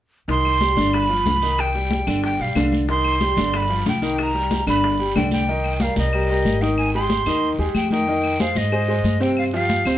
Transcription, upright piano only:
0.28 0.55 D#3 medium
0.28 0.55 D#4 medium
0.61 0.74 G3 medium
0.61 0.74 G4 medium
0.77 1.04 D3 medium
0.77 1.04 D4 medium
1.09 1.36 F3 medium
1.09 1.36 F4 medium
1.42 1.69 D#3 medium
1.42 1.69 D#4 medium
1.75 2.01 G3 medium
1.75 2.01 G4 medium
2.07 2.34 D3 medium
2.07 2.34 D4 medium
2.39 2.53 G3 medium
2.39 2.53 G4 medium
2.56 2.83 D3 medium
2.56 2.83 D4 medium
2.88 3.15 D#3 medium
2.88 3.15 D#4 medium
3.21 3.34 G3 medium
3.21 3.34 G4 medium
3.37 3.64 D3 medium
3.37 3.64 D4 medium
3.69 3.96 F3 medium
3.69 3.96 F4 medium
4.02 4.29 D#3 medium
4.02 4.29 D#4 medium
4.34 4.61 G3 medium
4.34 4.61 G4 medium
4.67 4.94 D3 medium
4.67 4.94 D4 medium
4.99 5.13 G3 medium
4.99 5.13 G4 medium
5.15 5.42 D3 medium
5.15 5.42 D4 medium
5.48 5.75 D#3 medium
5.48 5.75 D#4 medium
5.48 5.75 D#5 medium
5.81 6.07 G3 medium
5.81 6.08 G4 medium
5.81 6.08 A#4 medium
6.13 6.26 G3 medium
6.13 6.26 G4 medium
6.13 6.27 A#4 medium
6.30 6.56 G3 medium
6.30 6.56 G4 medium
6.30 6.57 A#4 medium
6.62 6.88 D#3 medium
6.62 6.89 D#4 medium
6.62 6.89 D#5 medium
6.95 7.21 G#3 medium
6.95 7.21 G4 medium
6.95 7.21 G#4 medium
7.26 7.53 D#3 medium
7.26 7.53 D#4 medium
7.26 7.53 D#5 medium
7.59 7.86 G#3 medium
7.59 7.86 G4 medium
7.59 7.86 G#4 medium
7.92 8.05 D#3 medium
7.92 8.05 D#4 medium
7.92 8.05 D#5 medium
8.08 8.35 D#3 medium
8.08 8.35 D#4 medium
8.08 8.35 D#5 medium
8.40 8.66 G#3 medium
8.40 8.67 G#4 medium
8.40 8.67 C5 medium
8.72 8.86 G#3 medium
8.72 8.86 G#4 medium
8.72 8.86 C5 medium
8.88 9.15 G#3 medium
8.88 9.15 G#4 medium
8.88 9.16 C5 medium
9.20 9.47 C3 medium
9.20 9.47 C4 medium
9.20 9.48 C5 medium
9.53 9.80 F3 medium
9.53 9.80 F4 medium
9.53 9.80 G4 medium
9.86 9.97 C3 medium
9.86 9.97 C4 medium
9.86 9.97 C5 medium

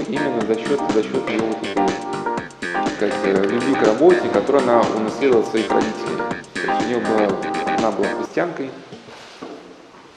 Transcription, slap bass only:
0.16 0.24 F2 loud
0.41 0.49 C2 loud
0.65 0.78 C2 loud
0.78 muted slap bass stroke soft
0.90 1.20 C2 medium
1.27 1.35 A#2 medium
1.64 1.72 G2 loud
1.76 muted slap bass stroke soft
1.88 1.96 F2 medium
2.13 2.21 G1 medium
2.38 2.46 F2 loud
2.62 2.78 F2 loud
2.87 3.16 F2 medium
3.24 3.31 D#2 medium
3.36 muted slap bass stroke soft
3.49 3.56 D#2 medium
3.60 3.68 D#2 medium
3.74 3.81 D#2 loud
4.10 4.18 F2 loud
4.34 4.42 C2 loud
4.59 4.71 C2 loud
4.72 muted slap bass stroke soft
4.83 5.13 C2 medium
5.21 5.28 A#2 medium
5.57 5.65 G2 loud
5.70 muted slap bass stroke soft
5.82 5.90 F2 medium
6.06 6.14 G1 medium
6.31 6.39 F2 loud
6.55 6.71 F2 loud
6.80 7.10 F2 medium
7.18 7.25 D#2 medium
7.29 muted slap bass stroke soft
7.42 7.49 D#2 loud
7.54 7.62 D#2 medium
7.67 7.74 D#2 loud
8.03 8.11 F2 loud

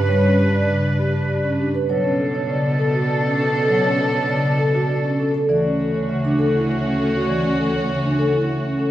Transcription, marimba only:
0.09 0.29 G3 medium
0.69 0.89 C#3 medium
1.60 1.79 D4 medium
1.90 2.09 F#3 medium
2.49 2.69 C#3 medium
3.39 3.59 C#4 medium
3.69 3.89 F#3 medium
4.30 4.49 C#3 medium
5.20 5.39 C#4 medium
5.49 5.69 E3 medium
6.09 6.29 C#3 medium
6.99 7.19 C#4 medium
7.29 7.49 E3 medium
7.89 8.09 C#3 medium
8.79 8.90 C#4 medium

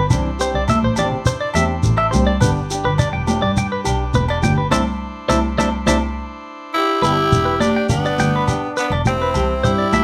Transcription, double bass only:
0.11 0.51 C2 loud
0.54 0.67 C2 medium
0.82 0.96 A1 medium
1.12 1.52 C3 medium
1.55 1.68 E2 medium
1.84 2.10 A1 loud
2.14 2.40 C2 loud
2.41 2.82 G1 medium
2.85 2.98 G1 medium
3.13 3.26 E1 medium
3.42 3.82 G2 medium
3.86 3.99 B1 medium
4.14 4.41 E1 loud
4.43 4.70 G1 loud
4.72 4.83 C2 medium
5.29 5.40 C2 loud
5.58 5.69 C2 medium
5.86 5.98 C2 loud
7.02 7.16 G1 medium
7.32 7.59 E1 medium
7.90 8.04 G1 medium
8.18 8.46 G1 medium
8.91 9.32 E1 medium
9.35 9.62 C2 medium
9.64 9.78 G2 medium
9.92 10.04 C2 medium

